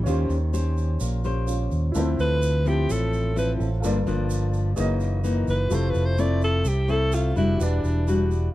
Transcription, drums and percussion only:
0, 0, Header, 1, 2, 480
1, 0, Start_track
1, 0, Tempo, 471217
1, 63, Time_signature, 4, 2, 24, 8
1, 8701, End_track
2, 0, Start_track
2, 0, Title_t, "Drums"
2, 66, Note_on_c, 9, 82, 63
2, 168, Note_off_c, 9, 82, 0
2, 303, Note_on_c, 9, 82, 24
2, 405, Note_off_c, 9, 82, 0
2, 548, Note_on_c, 9, 82, 57
2, 650, Note_off_c, 9, 82, 0
2, 787, Note_on_c, 9, 82, 27
2, 889, Note_off_c, 9, 82, 0
2, 1020, Note_on_c, 9, 82, 65
2, 1122, Note_off_c, 9, 82, 0
2, 1263, Note_on_c, 9, 82, 24
2, 1365, Note_off_c, 9, 82, 0
2, 1504, Note_on_c, 9, 82, 60
2, 1605, Note_off_c, 9, 82, 0
2, 1744, Note_on_c, 9, 82, 24
2, 1846, Note_off_c, 9, 82, 0
2, 1983, Note_on_c, 9, 82, 62
2, 2085, Note_off_c, 9, 82, 0
2, 2233, Note_on_c, 9, 82, 26
2, 2335, Note_off_c, 9, 82, 0
2, 2466, Note_on_c, 9, 82, 63
2, 2568, Note_off_c, 9, 82, 0
2, 2711, Note_on_c, 9, 82, 26
2, 2813, Note_off_c, 9, 82, 0
2, 2951, Note_on_c, 9, 82, 66
2, 3053, Note_off_c, 9, 82, 0
2, 3189, Note_on_c, 9, 82, 27
2, 3291, Note_off_c, 9, 82, 0
2, 3434, Note_on_c, 9, 82, 60
2, 3536, Note_off_c, 9, 82, 0
2, 3676, Note_on_c, 9, 82, 24
2, 3778, Note_off_c, 9, 82, 0
2, 3908, Note_on_c, 9, 82, 65
2, 4010, Note_off_c, 9, 82, 0
2, 4146, Note_on_c, 9, 82, 23
2, 4248, Note_off_c, 9, 82, 0
2, 4380, Note_on_c, 9, 82, 63
2, 4482, Note_off_c, 9, 82, 0
2, 4619, Note_on_c, 9, 82, 25
2, 4721, Note_off_c, 9, 82, 0
2, 4856, Note_on_c, 9, 82, 61
2, 4958, Note_off_c, 9, 82, 0
2, 5094, Note_on_c, 9, 82, 25
2, 5196, Note_off_c, 9, 82, 0
2, 5340, Note_on_c, 9, 82, 62
2, 5441, Note_off_c, 9, 82, 0
2, 5578, Note_on_c, 9, 82, 24
2, 5680, Note_off_c, 9, 82, 0
2, 5812, Note_on_c, 9, 82, 59
2, 5914, Note_off_c, 9, 82, 0
2, 6053, Note_on_c, 9, 82, 25
2, 6155, Note_off_c, 9, 82, 0
2, 6296, Note_on_c, 9, 82, 59
2, 6397, Note_off_c, 9, 82, 0
2, 6537, Note_on_c, 9, 82, 27
2, 6639, Note_off_c, 9, 82, 0
2, 6773, Note_on_c, 9, 82, 60
2, 6875, Note_off_c, 9, 82, 0
2, 7017, Note_on_c, 9, 82, 25
2, 7119, Note_off_c, 9, 82, 0
2, 7253, Note_on_c, 9, 82, 61
2, 7355, Note_off_c, 9, 82, 0
2, 7500, Note_on_c, 9, 82, 26
2, 7602, Note_off_c, 9, 82, 0
2, 7746, Note_on_c, 9, 82, 67
2, 7848, Note_off_c, 9, 82, 0
2, 7989, Note_on_c, 9, 82, 26
2, 8091, Note_off_c, 9, 82, 0
2, 8227, Note_on_c, 9, 82, 58
2, 8329, Note_off_c, 9, 82, 0
2, 8467, Note_on_c, 9, 82, 27
2, 8568, Note_off_c, 9, 82, 0
2, 8701, End_track
0, 0, End_of_file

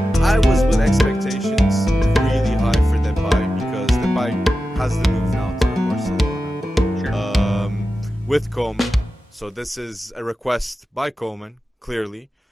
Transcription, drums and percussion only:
0, 0, Header, 1, 2, 480
1, 0, Start_track
1, 0, Tempo, 576923
1, 354, Time_signature, 4, 2, 24, 8
1, 9372, End_track
2, 0, Start_track
2, 0, Title_t, "Drums"
2, 124, Note_on_c, 9, 82, 65
2, 207, Note_off_c, 9, 82, 0
2, 244, Note_on_c, 9, 82, 39
2, 327, Note_off_c, 9, 82, 0
2, 360, Note_on_c, 9, 36, 110
2, 364, Note_on_c, 9, 82, 32
2, 443, Note_off_c, 9, 36, 0
2, 447, Note_off_c, 9, 82, 0
2, 604, Note_on_c, 9, 82, 80
2, 687, Note_off_c, 9, 82, 0
2, 723, Note_on_c, 9, 82, 46
2, 806, Note_off_c, 9, 82, 0
2, 832, Note_on_c, 9, 36, 96
2, 836, Note_on_c, 9, 37, 95
2, 843, Note_on_c, 9, 82, 29
2, 915, Note_off_c, 9, 36, 0
2, 919, Note_off_c, 9, 37, 0
2, 926, Note_off_c, 9, 82, 0
2, 1086, Note_on_c, 9, 82, 76
2, 1169, Note_off_c, 9, 82, 0
2, 1204, Note_on_c, 9, 82, 40
2, 1287, Note_off_c, 9, 82, 0
2, 1317, Note_on_c, 9, 36, 102
2, 1322, Note_on_c, 9, 82, 30
2, 1400, Note_off_c, 9, 36, 0
2, 1405, Note_off_c, 9, 82, 0
2, 1563, Note_on_c, 9, 82, 71
2, 1646, Note_off_c, 9, 82, 0
2, 1677, Note_on_c, 9, 37, 28
2, 1684, Note_on_c, 9, 82, 43
2, 1760, Note_off_c, 9, 37, 0
2, 1768, Note_off_c, 9, 82, 0
2, 1796, Note_on_c, 9, 36, 92
2, 1798, Note_on_c, 9, 37, 103
2, 1805, Note_on_c, 9, 82, 34
2, 1879, Note_off_c, 9, 36, 0
2, 1881, Note_off_c, 9, 37, 0
2, 1889, Note_off_c, 9, 82, 0
2, 2045, Note_on_c, 9, 82, 69
2, 2128, Note_off_c, 9, 82, 0
2, 2165, Note_on_c, 9, 82, 38
2, 2248, Note_off_c, 9, 82, 0
2, 2277, Note_on_c, 9, 36, 106
2, 2361, Note_off_c, 9, 36, 0
2, 2526, Note_on_c, 9, 82, 69
2, 2609, Note_off_c, 9, 82, 0
2, 2647, Note_on_c, 9, 82, 44
2, 2731, Note_off_c, 9, 82, 0
2, 2759, Note_on_c, 9, 37, 94
2, 2760, Note_on_c, 9, 36, 93
2, 2842, Note_off_c, 9, 37, 0
2, 2843, Note_off_c, 9, 36, 0
2, 3006, Note_on_c, 9, 82, 73
2, 3089, Note_off_c, 9, 82, 0
2, 3126, Note_on_c, 9, 82, 39
2, 3209, Note_off_c, 9, 82, 0
2, 3235, Note_on_c, 9, 36, 103
2, 3318, Note_off_c, 9, 36, 0
2, 3483, Note_on_c, 9, 82, 70
2, 3566, Note_off_c, 9, 82, 0
2, 3602, Note_on_c, 9, 82, 42
2, 3685, Note_off_c, 9, 82, 0
2, 3714, Note_on_c, 9, 36, 89
2, 3717, Note_on_c, 9, 37, 98
2, 3798, Note_off_c, 9, 36, 0
2, 3800, Note_off_c, 9, 37, 0
2, 3966, Note_on_c, 9, 82, 68
2, 4049, Note_off_c, 9, 82, 0
2, 4146, Note_on_c, 9, 82, 40
2, 4199, Note_on_c, 9, 36, 98
2, 4229, Note_off_c, 9, 82, 0
2, 4282, Note_off_c, 9, 36, 0
2, 4445, Note_on_c, 9, 82, 69
2, 4463, Note_off_c, 9, 82, 0
2, 4463, Note_on_c, 9, 82, 50
2, 4482, Note_off_c, 9, 82, 0
2, 4482, Note_on_c, 9, 82, 42
2, 4540, Note_off_c, 9, 82, 0
2, 4540, Note_on_c, 9, 82, 26
2, 4559, Note_off_c, 9, 82, 0
2, 4559, Note_on_c, 9, 82, 42
2, 4643, Note_off_c, 9, 82, 0
2, 4671, Note_on_c, 9, 37, 83
2, 4673, Note_on_c, 9, 36, 103
2, 4754, Note_off_c, 9, 37, 0
2, 4756, Note_off_c, 9, 36, 0
2, 5156, Note_on_c, 9, 36, 85
2, 5240, Note_off_c, 9, 36, 0
2, 5403, Note_on_c, 9, 82, 68
2, 5486, Note_off_c, 9, 82, 0
2, 5518, Note_on_c, 9, 37, 24
2, 5601, Note_off_c, 9, 37, 0
2, 5633, Note_on_c, 9, 36, 86
2, 5636, Note_on_c, 9, 37, 87
2, 5717, Note_off_c, 9, 36, 0
2, 5719, Note_off_c, 9, 37, 0
2, 6113, Note_on_c, 9, 36, 90
2, 6196, Note_off_c, 9, 36, 0
2, 7316, Note_on_c, 9, 38, 57
2, 7400, Note_off_c, 9, 38, 0
2, 7436, Note_on_c, 9, 36, 61
2, 7519, Note_off_c, 9, 36, 0
2, 9372, End_track
0, 0, End_of_file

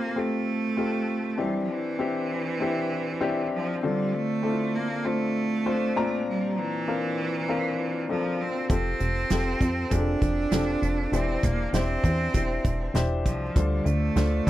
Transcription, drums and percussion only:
0, 0, Header, 1, 2, 480
1, 0, Start_track
1, 0, Key_signature, -1, "major"
1, 0, Tempo, 607903
1, 1101, Time_signature, 4, 2, 24, 8
1, 11448, End_track
2, 0, Start_track
2, 0, Title_t, "Drums"
2, 6868, Note_on_c, 9, 36, 94
2, 6869, Note_on_c, 9, 42, 74
2, 6947, Note_off_c, 9, 36, 0
2, 6948, Note_off_c, 9, 42, 0
2, 7108, Note_on_c, 9, 42, 68
2, 7187, Note_off_c, 9, 42, 0
2, 7344, Note_on_c, 9, 42, 79
2, 7347, Note_on_c, 9, 38, 90
2, 7423, Note_off_c, 9, 42, 0
2, 7425, Note_off_c, 9, 38, 0
2, 7585, Note_on_c, 9, 36, 81
2, 7589, Note_on_c, 9, 42, 65
2, 7664, Note_off_c, 9, 36, 0
2, 7668, Note_off_c, 9, 42, 0
2, 7826, Note_on_c, 9, 42, 83
2, 7828, Note_on_c, 9, 36, 77
2, 7905, Note_off_c, 9, 42, 0
2, 7907, Note_off_c, 9, 36, 0
2, 8067, Note_on_c, 9, 42, 59
2, 8068, Note_on_c, 9, 36, 74
2, 8146, Note_off_c, 9, 42, 0
2, 8147, Note_off_c, 9, 36, 0
2, 8304, Note_on_c, 9, 42, 68
2, 8306, Note_on_c, 9, 38, 101
2, 8383, Note_off_c, 9, 42, 0
2, 8385, Note_off_c, 9, 38, 0
2, 8552, Note_on_c, 9, 42, 62
2, 8631, Note_off_c, 9, 42, 0
2, 8789, Note_on_c, 9, 42, 80
2, 8868, Note_off_c, 9, 42, 0
2, 9026, Note_on_c, 9, 42, 66
2, 9028, Note_on_c, 9, 36, 75
2, 9105, Note_off_c, 9, 42, 0
2, 9107, Note_off_c, 9, 36, 0
2, 9267, Note_on_c, 9, 42, 76
2, 9269, Note_on_c, 9, 38, 98
2, 9346, Note_off_c, 9, 42, 0
2, 9348, Note_off_c, 9, 38, 0
2, 9504, Note_on_c, 9, 36, 75
2, 9509, Note_on_c, 9, 42, 65
2, 9583, Note_off_c, 9, 36, 0
2, 9588, Note_off_c, 9, 42, 0
2, 9744, Note_on_c, 9, 42, 73
2, 9746, Note_on_c, 9, 36, 76
2, 9823, Note_off_c, 9, 42, 0
2, 9825, Note_off_c, 9, 36, 0
2, 9985, Note_on_c, 9, 42, 61
2, 9986, Note_on_c, 9, 36, 81
2, 10064, Note_off_c, 9, 42, 0
2, 10065, Note_off_c, 9, 36, 0
2, 10224, Note_on_c, 9, 42, 67
2, 10226, Note_on_c, 9, 38, 88
2, 10303, Note_off_c, 9, 42, 0
2, 10305, Note_off_c, 9, 38, 0
2, 10467, Note_on_c, 9, 36, 78
2, 10470, Note_on_c, 9, 42, 70
2, 10546, Note_off_c, 9, 36, 0
2, 10548, Note_off_c, 9, 42, 0
2, 10706, Note_on_c, 9, 36, 106
2, 10706, Note_on_c, 9, 42, 71
2, 10785, Note_off_c, 9, 36, 0
2, 10785, Note_off_c, 9, 42, 0
2, 10945, Note_on_c, 9, 42, 57
2, 11024, Note_off_c, 9, 42, 0
2, 11184, Note_on_c, 9, 42, 78
2, 11186, Note_on_c, 9, 38, 100
2, 11263, Note_off_c, 9, 42, 0
2, 11265, Note_off_c, 9, 38, 0
2, 11448, End_track
0, 0, End_of_file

